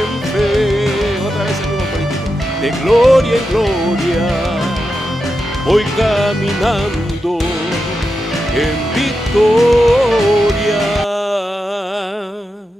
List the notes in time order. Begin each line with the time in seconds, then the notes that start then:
Already playing: F1 C5
0.09 F2 C3
0.23 F1 F2 C3 D5, snare, open hi-hat
0.38 F1 F2 C3 F3 C5, kick
0.54 F1 F2 C3, kick, open hi-hat
0.70 F1 F2 C3, kick
0.86 F1 F2 C3 F3, snare, open hi-hat
1.01 G1 G2 D3 G3 D5, kick
1.17 G1 G2 D3, open hi-hat
1.30 G1 G2 D3 B4
1.46 G1 G2 D3 G3 D5, snare, open hi-hat
1.64 G2 D3, kick
1.79 G1 G2 D3 G3, kick, open hi-hat
1.95 G1 G2 D3, kick
2.09 G1 G2 D3, snare, open hi-hat
2.25 G1 G2 D3, kick
2.40 A1 A2 E3 A3 E5, kick, open hi-hat
2.57 A2 E3
2.70 A1 A2 E3 F5, snare, open hi-hat
2.87 A1 A2 E3 A3 E5, kick
3.01 A1 A2 D5, kick, open hi-hat
3.05 E3
3.20 A1 A2 E3, kick
3.32 A1 A2 E3 C5, snare, open hi-hat
3.37 A3
3.51 A1 A2 E3, kick
3.64 C2 C3 G3 C4 E5, kick, open hi-hat
3.83 C2 C3 G3
3.96 C2 C3 G3 C4 F5, snare, open hi-hat
4.11 C3 G3 E5, kick
4.28 C2 C3 G3 C4 D5, kick, open hi-hat
4.45 C2 C3 G3, kick
4.58 C2 C3 G3 C5, snare, open hi-hat
4.75 F1 F2 C3 F3, kick
4.90 F1 F2 C3 F3 C5, open hi-hat
5.07 F2 C3
5.21 F1 F2 C3 D5, snare, open hi-hat
5.29 C5
5.38 F1 F2 C3 F3, kick
5.52 F1 F2 C3 C5, kick, open hi-hat
5.69 F1 F2 C3, kick
5.84 F1 F2 C3 F3 A4, snare, open hi-hat
6.00 G1 G2 D3 G3 A4, kick
6.16 G1 G2 D3 B4, open hi-hat
6.32 G1 G2 D3
6.47 G1 G2 D3 G3, snare, open hi-hat
6.63 G2 D3, kick
6.78 G1 G2 D3 G3, kick, open hi-hat
6.94 G1 G2 D3, kick
7.09 kick, crash
7.40 A1 A2 E3 A3, kick, crash
7.56 A1
7.71 G1 A2 E3 A3 C5, snare, open hi-hat
7.86 A1 A2 E3 A3
8.01 A1 A2 E3 A3 C5, kick, open hi-hat
8.18 A1
8.31 A1 A2 E3 A3 D5, snare, open hi-hat
8.46 A1 A2 E3 A3 E5, kick
8.61 E1 E2 B2 E3 E5, kick, open hi-hat
8.80 E1
8.92 D2 E2 B2 E3 C5, snare, open hi-hat
9.08 E1 E2 B2 E3 B4
9.25 E1 E2 B2 E3, kick, open hi-hat
9.42 E1
9.56 E1 E2 B2 E3, snare, open hi-hat
9.72 E1 E2 B2 E3, kick
9.88 A1 A2 E3 A3, kick, open hi-hat
10.04 A1
10.11 D5
10.18 G1 A2 E3 A3 E5, snare, open hi-hat
10.35 A1 A2 E3 A3
10.49 A1 A2 E3 A3 E5, kick, open hi-hat
10.65 A1
10.80 A1 A2 E3 A3 F5, snare, open hi-hat
10.96 A1 A2 E3 A3 G5, kick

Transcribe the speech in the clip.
en fe. Otra vez el mismo corito, de gloria en gloria. Voy caminando en victoria.